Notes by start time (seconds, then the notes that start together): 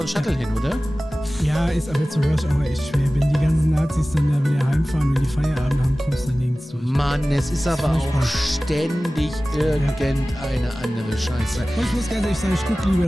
0.01 B4, low conga, shaker
0.16 cross-stick, high conga, shaker
0.28 A1 E3 A3 C#4 G#4, kick, low conga, shaker
0.44 A4, shaker
0.56 C#5, high conga, shaker
0.71 G#1 E3 A3 C#4 G#4, cross-stick, high conga, shaker
0.83 low conga, shaker
1.00 E5, shaker
1.11 G#1 E3 A3 C#4 G#4 E5, kick, shaker
1.27 high conga, shaker
1.40 A1, kick, shaker
1.55 C#5, shaker
1.67 E3 A3 C#4 G#4 B4, kick, high conga, shaker
1.82 shaker
1.94 A4, cross-stick, low conga, shaker
2.10 E3 A3 C#4 G#4, high conga, shaker
2.23 D2 D3 A3 C#4 F#4 A4, low conga, shaker
2.38 cross-stick, high conga, shaker
2.50 D3 A3 C#4 F#4, kick, low conga, shaker
2.66 B4, shaker
2.78 D5, high conga, shaker
2.93 A1 D3 A3 C#4 F#4, kick, cross-stick, high conga, shaker
3.06 low conga, shaker
3.22 E5, shaker
3.34 C#2 D3 A3 C#4 F#4 E5, kick, cross-stick, shaker
3.49 high conga, shaker
3.62 shaker
3.77 D5, shaker
3.89 D2 D3 A3 C#4 F#4 C#5, kick, high conga, shaker
4.04 shaker
4.17 B4, cross-stick, low conga, shaker
4.33 high conga, shaker
4.44 D3 A3 C#4 F#4 B4, low conga, shaker
4.60 cross-stick, high conga, shaker
4.72 B1 D#3 A3 B3 F#4, kick, low conga, shaker
4.89 A4, shaker
5.01 C#5, high conga, shaker
5.16 A1 D#3 A3 B3 F#4, cross-stick, mid tom, high conga, shaker
5.28 low conga, shaker
5.44 D#5, shaker
5.56 F#1 D#3 A3 B3 F#4 D#5, kick, cross-stick, shaker
5.71 cross-stick, high conga, shaker
5.84 kick, shaker
5.99 C#5, shaker
6.12 F#1 D#3 A3 B3 F#4 B4, kick, high conga, shaker
6.26 A1, shaker
6.95 E1 E3 G#3 B3 D4 E4 G#4, kick, low conga, shaker
7.11 B4, shaker
7.23 D5, shaker
7.38 G#1 E3 B3 D4 G#4, kick, cross-stick, mid tom, high conga, shaker
7.50 low conga, shaker
7.66 E5, shaker
7.78 C#2 E3 B3 D4 G#4 E5, kick, cross-stick, shaker
7.94 high conga, shaker
8.06 shaker
8.21 D5, shaker
8.34 B1 E3 B3 D4 G#4 C#5, kick, high conga, shaker
8.48 shaker
8.61 B4, cross-stick, low conga, shaker
8.76 E3 B3 D4 G#4, high conga, shaker
8.90 B4, low conga, shaker
9.05 cross-stick, high conga, shaker
9.17 A1 C#3 E3 A3 C#4 G#4, kick, low conga, shaker
9.33 A4, shaker
9.45 C#5, shaker
9.60 G#1 E3 A3 C#4 G#4, cross-stick, mid tom, high conga, shaker
9.72 low conga, shaker
9.88 E5, shaker
10.00 G#1 E3 A3 C#4 G#4 E5, kick, shaker
10.16 high conga, shaker
10.29 A1, kick, shaker
10.44 C#5, shaker
10.56 E3 A3 C#4 G#4 B4, kick, high conga, shaker
10.71 shaker
10.84 A4, cross-stick, low conga, shaker
10.99 E3 A3 C#4 G#4, high conga, shaker
11.12 D2 D3 A3 C#4 D4 F#4 A4 C#5, low conga, shaker
11.27 cross-stick, high conga, shaker
11.39 D3 A3 C#4 D4 F#4 A4 D5, kick, swell, low conga, shaker
11.55 B4, shaker
11.67 D5, shaker
11.82 A1 D3 A3 B3 C#4 E4 F#4 G#4 B4, kick, cross-stick, mid tom, high conga, shaker
11.95 low conga, shaker
12.11 E5, shaker
12.23 C#2 D3 A3 C#4 D4 F#4 A4 E5, kick, cross-stick, shaker
12.38 F#3 D4 F#4, high conga, shaker
12.51 A3 D4 F#4 A4, shaker
12.66 D5, shaker
12.78 D2 D3 A3 C#4 F#4 C#5, kick, high conga, shaker
12.93 shaker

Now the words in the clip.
ein Shuttle hin, oder? Ja, ist aber zu Rush Hour echt schwer. Wenn die ganzen Nazis dann da wieder heimfahren, wenn die Feierabend haben, kommst du da nirgends durch. Mann, es ist aber furchtbar. auch ständig irgendeine andere Scheiße. Und ich muss ganz ehrlich sagen, ich gucke lieber